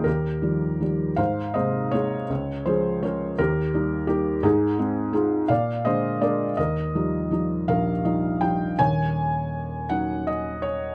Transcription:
<<
  \new Staff \with { instrumentName = "Felt piano" } { \time 6/8 \key ees \major \tempo 4. = 55 << { bes'4. f''8 ees''8 des''8~ | des''8 c''8 des''8 bes'4 g'8 | aes'4 aes'8 f''8 ees''8 d''8 | ees''4. f''4 g''8 |
\key ees \minor aes''4. ges''8 ees''8 des''8 | } \\ { g'4. c''8 c''8 aes'8~ | aes'8 aes'8 bes'8 g'4 r8 | ees'4 f'8 d''8 c''8 bes'8 | bes'4. bes'4. |
des''4. r4. | } >> }
  \new Staff \with { instrumentName = "Felt piano" } { \clef bass \time 6/8 \key ees \major ees,8 <ees f g>8 <ees f g>8 aes,8 <c aes bes>8 <aes bes ees'>8 | des,8 <f aes des'>8 <f aes des'>8 ees,8 <g bes ees'>8 <g bes ees'>8 | aes,8 <aes c' ees'>8 <aes c' ees'>8 bes,8 <d aes bes>8 <aes bes d'>8 | ees,8 <f g ees'>8 <f g ees'>8 bes,,8 <f g ees' ees''>8 <f g ees'>8 |
\key ees \minor <ees,, ees,>4. <ges des' ees'>4. | }
>>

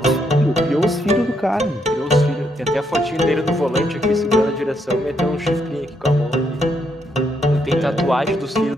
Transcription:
<<
  \new Staff \with { instrumentName = "Harpsichord" } { \time 4/4 \key a \minor \tempo 4 = 54 << { c''8 e''8 d''8 c''16 a'16 b'8 a'16 f'16 gis'8 b'8 | a'2.~ a'8 r8 | } \\ { e'2 d'4 r4 | r1 | } >> }
  \new Staff \with { instrumentName = "Harpsichord" } { \clef bass \time 4/4 \key a \minor c16 d16 e16 f16 g4 d4 e16 f16 e16 gis16 | a8 g16 f16 e8 d16 c16 e8 c16 d16 e16 f16 g16 a16 | }
>>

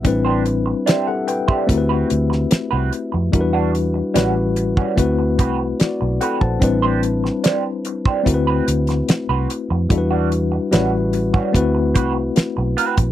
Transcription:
<<
  \new Staff \with { instrumentName = "Clean electric guitar" } { \time 4/4 \key a \dorian \tempo 4 = 73 r16 <d' g' c''>16 r8 <d' g' c''>16 r8 <d' g' c''>16 r16 <c' fis' b'>16 r8. <c' fis' b'>16 r8 | r16 <g d' fis'>16 r8 <g cis' fis'>16 r8 <g cis' fis'>16 r8 <c' fis' b'>16 r8. <c' fis' b'>16 r16 | r16 <d' g' c''>16 r8 <d' g' c''>16 r8 <d' g' c''>16 r16 <c' fis' b'>16 r8. <c' fis' b'>16 r8 | r16 <g d' fis'>16 r8 <g cis' fis'>16 r8 <g cis' fis'>16 r8 <c' fis' b'>16 r8. <c' fis' b'>16 r16 | }
  \new Staff \with { instrumentName = "Tine electric piano" } { \time 4/4 \key a \dorian << { r4 <g' e''>16 <a' fis''>16 <b' g''>16 <g' e''>8 r4. r16 | r2. <fis' d''>8 <a' fis''>16 <c'' a''>16~ | <c'' a''>16 r2. r8. | r1 | } \\ { <g c' d' e' b'>2 <a c' e' fis' bes' b'>2 | <g d' e' fis' bes' b'>4 <g cis' e' fis' b'>4 <a c' e' fis' b'>2 | <g c' d' e' b'>2 <a c' e' fis' bes' b'>2 | <g d' e' fis' a' b'>4 <g cis' e' fis' b'>4 <a c' e' fis' b'>2 | } >> }
  \new Staff \with { instrumentName = "Fingered electric bass" } { \clef bass \time 4/4 \key a \dorian a,,4 r4 d,8 d,8 r16 c,16 r16 f,16 | e,4 a,,4 d,8 c,8 r16 b,,16 r16 bes,,16 | a,,4 r4 d,8 d,8 r16 c,16 r16 f,16 | e,4 a,,4 d,8 c,8 r16 b,,16 r16 bes,,16 | }
  \new DrumStaff \with { instrumentName = "Drums" } \drummode { \time 4/4 <hh bd>8 hh8 <hh sn>8 hh16 bd16 <hh bd>8 hh16 sn16 <hh sn>8 hh8 | <hh bd>8 hh8 <hh sn>8 hh16 bd16 <hh bd>8 <hh bd>8 <hh sn>8 hh16 bd16 | <hh bd>8 hh16 sn16 <hh sn>8 hh16 bd16 <hh bd>8 hh16 <hh sn>16 <hh sn>8 hh8 | <hh bd>8 hh8 <hh sn>8 hh16 bd16 <hh bd>8 <hh bd>8 <hh sn>8 hh16 <hh bd>16 | }
>>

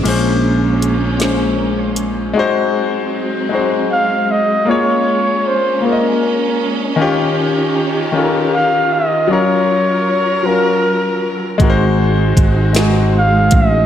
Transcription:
<<
  \new Staff \with { instrumentName = "Flugelhorn" } { \time 6/8 \key bes \minor \tempo 4. = 52 r2. | r2 f''8 ees''8 | des''4 c''8 bes'4 r8 | r2 f''8 ees''8 |
des''4. bes'4 r8 | r2 f''8 ees''8 | }
  \new Staff \with { instrumentName = "Grand piano" } { \time 6/8 \key bes \minor <bes, aes des' c''>4 r8 <bes, aes des' c''>4 r8 | <aes ees' ges' c''>4 r8 <aes ees' ges' c''>4 r8 | <bes f' aes' des''>4 r8 <bes f' aes' d'' ees''>4 r8 | <ees des' f' g'>4 r8 <ees des' f' a' bes'>4 r8 |
<ges des' f' bes'>4 r8 <ges des' f' bes'>4 r8 | <aes ees' ges' bes' c''>4 r8 <aes ees' ges' aes'>4 r8 | }
  \new Staff \with { instrumentName = "Clean electric guitar" } { \time 6/8 \key bes \minor bes8 des'8 aes'8 des'8 bes'16 c''16 aes'8 | r2. | r2. | r2. |
r2. | aes16 ees'16 c''16 ees'16 ges'16 ees'16 aes16 ees'16 c''16 ees'16 ges'16 ees'16 | }
  \new Staff \with { instrumentName = "String section" } { \time 6/8 \key bes \minor << { <aes des'>2. | <ges c'>2. | des'2. | <ees g'>2. |
<ges bes'>2. | <aes ges'>2. | } \\ { bes2. | aes2. | bes2. | f'2.~ |
f'2. | c'2. | } >> }
  \new Staff \with { instrumentName = "Fretless electric bass" } { \clef bass \time 6/8 \key bes \minor bes,,2. | r2. | r2. | r2. |
r2. | aes,,4 aes,,4. a,,8 | }
  \new DrumStaff \with { instrumentName = "Drums" } \drummode { \time 6/8 <cymc hh>4 hh8 <hh sn>4 hh8 | r4. r4. | r4. r4. | r4. r4. |
r4. r4. | <hh bd>4 <hh bd>8 <hh sn>4 <hh bd>8 | }
>>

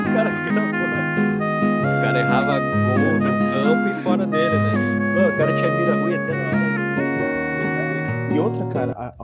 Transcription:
<<
  \new Staff \with { instrumentName = "Oboe" } { \time 4/4 \key des \mixolydian \tempo 4 = 134 f'4 ees'8 f'4. ees''4 | f''4. ees''4 des''8 ees''4 | f''4 r8 ees''4 des''8 des''4 | ees''4. des''8 ges'8 bes'8 f'8 ges'8~ |
ges'2. r4 | }
  \new Staff \with { instrumentName = "Tine electric piano" } { \time 4/4 \key des \mixolydian <ees aes' ces'' ees'' bes''>1 | <des f' aes' ces'' ees''>1~ | <des f' aes' ces'' ees''>1 | <des f' aes' bes' des''>2.~ <des f' aes' bes' des''>8 <des f' aes' bes' ees''>8 |
<ees ges' bes' des''>1 | }
  \new Staff \with { instrumentName = "Nylon-string guitar" } { \time 4/4 \key des \mixolydian << { <aes ces' ges'>8 r8 <aes ces'>4. <aes ces' ges'>4 <aes ces' f'>8~ | <aes ces' f'>4 <aes ces' f'>4 r8 <aes ces' f'>4 <aes ces' f'>8 | <aes ces' f'>8 r8 <aes ces' f'>4 r8 <aes ces' f'>4 <aes bes f'>8~ | <aes bes f'>4 <aes bes f'>4. <aes bes f'>4 <bes des' ges'>8~ |
<bes des' ges'>4 <bes des' ges'>4 r8 <bes des' ges'>4 <des' ges' ces''>8 | } \\ { ees2 ees2 | des2 aes,2 | des2 aes,2 | des2 des2 |
ees2 bes,2 | } >> }
>>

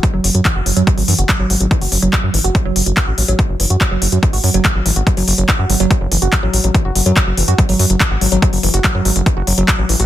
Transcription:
<<
  \new Staff \with { instrumentName = "Synth arpeggio sound" } { \clef bass \time 4/4 \key fis \minor \tempo 4 = 143 fis16 fis16 fis16 fis16 e16 fis'16 fis16 fis16 fis16 fis16 e16 fis'16 fis16 fis16 fis16 fis16 | e16 fis'16 fis16 fis16 r16 fis16 e16 fis'16 fis16 fis16 fis16 fis16 e16 fis'16 fis16 fis16 | r16 fis16 e16 fis'16 fis16 fis16 fis16 fis16 e16 fis'16 fis16 fis16 fis16 fis16 e16 fis'16 | fis16 fis16 fis16 fis16 e16 fis'16 fis16 fis16 fis16 fis16 e16 fis'16 fis16 fis16 fis16 fis16 |
e16 fis'16 fis16 fis16 r16 fis16 e16 fis'16 fis16 fis16 fis16 fis16 e16 fis'16 fis16 fis16 | fis16 fis16 e16 fis'16 fis16 fis16 fis16 fis16 e16 fis'16 fis16 fis16 r16 fis16 e16 fis'16 | }
  \new Staff \with { instrumentName = "Analog synth bass" } { \clef bass \time 4/4 \key fis \minor r16 fis,,16 fis,,16 fis,16 r16 fis,,16 fis,,16 fis,16 r16 gis,,16 fis,16 fis,,16 r16 gis,,16 gis,,16 gis,,16 | r16 fis,,16 fis,,16 fis,,16 r16 fis,16 gis,,16 fis,,16 r16 fis,,16 fis,,16 fis,,16 r16 a,,16 a,,16 a,,16 | r16 fis,,16 fis,,16 fis,16 r16 fis,,16 fis,,16 fis,16 r16 gis,,16 fis,16 fis,,16 r16 gis,,16 gis,,16 gis,,16 | r16 fis,,16 fis,,16 fis,,16 r16 fis,16 gis,,16 fis,,16 r16 fis,,16 fis,,16 fis,,16 r16 a,,16 a,,16 a,,16 |
r16 fis,,16 fis,,16 fis,16 r16 fis,,16 fis,,16 fis,16 r16 gis,,16 fis,16 fis,,16 r16 gis,,16 gis,,16 gis,,16 | r16 fis,,16 fis,,16 fis,,16 r16 fis,16 gis,,16 fis,,16 r16 fis,,16 fis,,16 fis,,16 r16 a,,16 a,,16 a,,16 | }
  \new DrumStaff \with { instrumentName = "Drums" } \drummode { \time 4/4 <hh bd>8 hho16 hh16 <hc hh bd>8 hho16 hh16 <hh bd>16 hho16 hho16 hh16 <hc hh bd>8 hho16 hh16 | <hh bd>16 hho16 hho16 hh16 <hc hh bd>8 hho16 hh16 <hh bd>8 hho16 hh16 <hc hh bd>8 hho16 hh16 | <hh bd>8 hho16 hh16 <hc hh bd>8 hho16 hh16 <hh bd>16 hho16 hho16 hh16 <hc hh bd>8 hho16 hh16 | <hh bd>16 hho16 hho16 hh16 <hc hh bd>8 hho16 hh16 <hh bd>8 hho16 hh16 <hc hh bd>8 hho16 hh16 |
<hh bd>8 hho16 hh16 <hc hh bd>8 hho16 hh16 <hh bd>16 hho16 hho16 hh16 <hc hh bd>8 hho16 hh16 | <hh bd>16 hho16 hho16 hh16 <hc hh bd>8 hho16 hh16 <hh bd>8 hho16 hh16 <hc hh bd>8 hho16 hh16 | }
>>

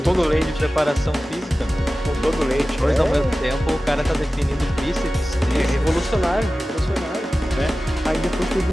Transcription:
<<
  \new Staff \with { instrumentName = "Analog synth pad" } { \time 4/4 \key ees \minor \tempo 4 = 165 <des' ges' bes' des''>2~ <des' ges' bes' des''>8 r4. | <des' ges' bes' des''>2~ <des' ges' bes' des''>8 r4. | <des' ges' bes' des''>2~ <des' ges' bes' des''>8 r4. | <des' ges' bes' des''>2~ <des' ges' bes' des''>8 <des' ges' bes' des''>4. |
<ees' f' ges' des''>2~ <ees' f' ges' des''>8 <ees' f' ges' des''>4. | <ees' f' ges' des''>2~ <ees' f' ges' des''>8 <ees' f' ges' des''>4. | }
  \new Staff \with { instrumentName = "808-style bass" } { \clef bass \time 4/4 \key ees \minor ees,,4. r4 f,,16 r4 r16 | ees,,8 ees,,2. des,8 | ees,,8 ees,,2~ ees,,8 f,,4 | ees,,8 ees,,2 des,16 bes,,4~ bes,,16 |
ees,,4. r4 f,,16 r4 r16 | ees,,8 ees,,2. des,8 | }
  \new DrumStaff \with { instrumentName = "Drums" } \drummode { \time 4/4 <hh bd cymr>16 sn16 <hh cymr>16 bd16 <hh cymr sn>8 <hh bd cymr>8 <hh cymr>16 sn16 <hh cymr>16 bd16 <hh cymr sn>16 sn16 <hh cymr sn>16 sn16 | <hh bd cymr>16 sn16 <hh cymr>16 bd16 <hh cymr sn>16 sn16 <hh bd cymr>16 <cymr sn>16 <hho cymr sn>16 <cymr sn>16 <hh cymr sn>16 <hh cymr sn>16 <hh cymr sn>16 <cymr sn>16 <hh cymr sn>16 <hh sn>16 | <hh bd cymr>16 sn16 <hh cymr>16 bd16 <hh cymr sn>8 <hh cymr sn>16 bd16 <hh cymr sn>8 <hh cymr sn>16 sn16 <hh cymr sn>16 <cymr sn>16 <hh sn>16 <cymr sn>16 | <hh bd cymr>16 sn16 <hh cymr sn>16 bd16 <hh cymr sn>16 sn16 <hh cymr sn>16 <cymr sn>16 <hh hho bd>8 <hh cymr>16 <hh sn>16 <cymr sn>32 <cymr sn>32 <hh cymr sn>32 <cymr sn>32 <hh cymr sn>8 |
<cymc hh bd cymr>16 sn16 <hh cymr>16 bd16 <hh cymr sn>8 <hh bd cymr>8 <hh cymr>16 sn16 <hh cymr>16 bd16 <hh cymr sn>16 sn16 <hh cymr sn>16 sn16 | <hh bd cymr>16 sn16 <hh cymr sn>16 <hh bd sn>32 <hh sn>32 <hh cymr sn>16 sn16 <hh bd cymr sn>16 <hh cymr sn>16 <hh cymr sn>16 <cymr sn>16 <hh cymr sn>16 <cymr sn>16 <hh cymr sn>16 <cymr sn>16 <hh cymr sn>8 | }
>>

